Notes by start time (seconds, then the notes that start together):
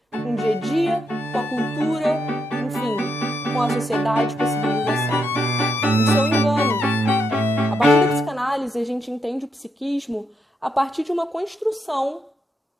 0.13 D3 A3 F#4 A5
0.38 A3 F#4 F#5
0.62 D3 A3 F#4 F#5
0.86 A3 F#4 G5
1.10 D3 A3 F#4 A5
1.33 A3 F#4
1.57 D3 A3 F#4
1.80 A3 F#4 F#5
2.04 D3 B3 G4 G5
2.28 B3 G4
2.51 D3 B3 G4 A5
2.74 B3 G4 B5
2.98 D3 B3 G4 D6
3.21 B3 G4
3.45 D3 B3 G4
3.69 B3 G4
3.92 D3 D4 F#4 A5
4.16 D4 F#4 F#5
4.39 D3 D4 F#4 F#5
4.62 D4 F#4 G5
4.87 B2 D4 G4 A5
5.11 D4 G4 B5
5.24 C#6
5.35 B2 D4 G4 D6
5.59 D4 G4
5.83 A2 D4 G4 E6
6.07 D4 G4
6.31 A2 D4 G4 D6
6.56 D4 G4 C#6
6.70 B5
6.81 A2 C#4 G4 A5
7.07 C#4 G4 G5
7.20 F#5
7.31 A2 C#4 G4 E5
7.57 C#4 G4
7.82 D3 D4 A4 F#5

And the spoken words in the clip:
com o dia a dia com a cultura, enfim, com a sociedade, com a civilização. Isso é um engano. A partir da psicanálise, a gente entende o psiquismo a partir de uma construção